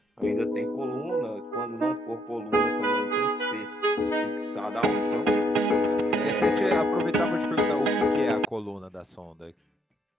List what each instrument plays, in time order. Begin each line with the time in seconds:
0.22 grand piano B3 D#4 G#4, horn section G#4
0.51 horn section B4
0.80 horn section G#4
1.09 horn section B4
1.52 horn section G#4
1.81 horn section D#4
2.52 grand piano B3 D#4 G#4, horn section G#4
2.82 horn section B4
3.11 horn section G#4
3.40 horn section B4
3.83 horn section G#4
3.97 grand piano B3 D#4 G#4
4.12 horn section D#4
4.83 clean electric guitar G#3 B3 D#4 G#4, grand piano B3 D#4 G#4
4.98 muted clean electric guitar stroke
5.12 muted clean electric guitar stroke
5.26 clean electric guitar G#3 B3 D#4 G#4, grand piano B3 D#4 G#4
5.41 muted clean electric guitar stroke
5.55 clean electric guitar G#3 B3 D#4 G#4
5.70 grand piano B3 D#4 G#4, muted clean electric guitar stroke
5.84 muted clean electric guitar stroke
5.99 muted clean electric guitar stroke
6.13 clean electric guitar G#3 B3 D#4 G#4
6.28 clean electric guitar G#3 B3 D#4 G#4
6.42 grand piano B3 D#4 G#4, muted clean electric guitar stroke
6.57 muted clean electric guitar stroke
6.71 grand piano B3 D#4 G#4, muted clean electric guitar stroke
7.00 muted clean electric guitar stroke
7.14 clean electric guitar G#3 B3 D#4 G#4, grand piano B3 D#4 B4
7.29 muted clean electric guitar stroke
7.43 muted clean electric guitar stroke
7.57 clean electric guitar G#3 B3 D#4 G#4, grand piano B3 D#4 G#4
7.72 muted clean electric guitar stroke
7.86 clean electric guitar G#3 B3 D#4 G#4
8.01 grand piano B3 D#4 G#4, muted clean electric guitar stroke
8.15 muted clean electric guitar stroke
8.29 muted clean electric guitar stroke